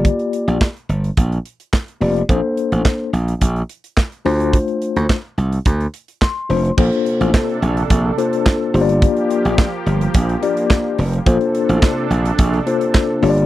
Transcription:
<<
  \new Staff \with { instrumentName = "Tine electric piano" } { \time 4/4 \key bes \major \tempo 4 = 107 << { r1 | r1 | r2. c'''4 | r1 |
r1 | r1 | } \\ { <bes f' g' d''>4 r2 r8 <bes f' g' d''>8 | <bes c' d' a' c''>4. r2 <a d' f' c''>8~ | <a d' f' c''>4 r2 r8 <a d' f' c''>8 | <bes d' f' a' c''>4. r4 <bes d' f' a' c''>4 <bes d' f' g' c'' d''>8~ |
<bes d' f' g' c'' d''>4 r4. <bes d' f' g' d''>4 r8 | <bes d' f' a' c''>4. r4 <bes d' f' a' c''>4 <bes d' f' g' cis'' d''>8 | } >> }
  \new Staff \with { instrumentName = "Analog synth pad" } { \time 4/4 \key bes \major r1 | r1 | r1 | <c d' a'>2.~ <c d' a'>8 <f bes g'>8~ |
<f bes g'>1 | <c d' a'>2.~ <c d' a'>8 <f bes g'>8 | }
  \new Staff \with { instrumentName = "Slap bass" } { \clef bass \time 4/4 \key bes \major r8. bes,,16 r8 g,,8 bes,,8 r4 f,,8 | bes,,16 r8 a,,16 r8 bes,,8 bes,,8 r4 d,8~ | d,16 r8 d,16 r8 c,8 d,8 r4 f,,8 | bes,,16 r8 a,,16 r8 bes,,8 bes,,8 r4 g,,8~ |
g,,16 r8 bes,,16 r8 g,,8 bes,,8 r4 f,,8 | bes,,16 r8 a,,16 r8 bes,,8 bes,,8 r4 g,,8 | }
  \new DrumStaff \with { instrumentName = "Drums" } \drummode { \time 4/4 <hh bd>16 hh16 hh16 hh16 <hc bd sn>16 hh16 hh16 hh16 <hh bd>16 hh16 hh16 hh16 <hc bd sn>16 hh16 hho16 hh16 | <hh bd>8 hh16 hh16 <hc bd sn>8 hh16 hh16 <hh bd>16 hh16 hh16 hh16 <hc bd sn>16 hh16 hho16 hh16 | <hh bd>16 hh16 hh16 hh16 <hc bd sn>8 hh16 hh16 <hh bd>16 hh16 hh16 hh16 <hc bd sn>8 hho16 hh16 | <cymc bd>16 hh16 hh16 hh16 <hc bd sn>16 hh16 hh16 hh16 <hh bd>8 hh16 hh16 <hc bd sn>8 hho16 hh16 |
<hh bd>16 hh16 hh16 hh16 <hc bd sn>8 hh16 hh16 <hh bd>16 hh16 hh16 hh16 <hc bd sn>8 hho16 hh16 | <hh bd>16 hh16 hh16 hh16 <hc bd sn>8 hh16 hh16 <hh bd>16 hh16 hh16 hh16 <hc bd sn>8 hho16 hh16 | }
>>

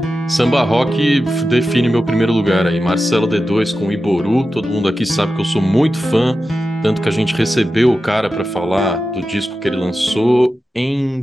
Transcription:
\new Staff \with { instrumentName = "Nylon-string guitar" } { \time 6/8 \key a \minor \tempo 4. = 46 << { r8 e'4 r4. | r8 d'4 r4. | r4 c'8 r4 b8 | r4 f'8 r4. | } \\ { e4 gis8 e'8 gis8 e'8 | f4 a8 d'8 a8 d'8 | e8 a8 a8 e8 gis8 gis8 | a,8 e'4 e'8 c'8 a8 | } >> }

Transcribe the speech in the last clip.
Samba Rock define meu primeiro lugar aí. Marcelo D2 com Iboru. Todo mundo aqui sabe que eu sou muito fã, tanto que a gente recebeu o cara para falar do disco que ele lançou em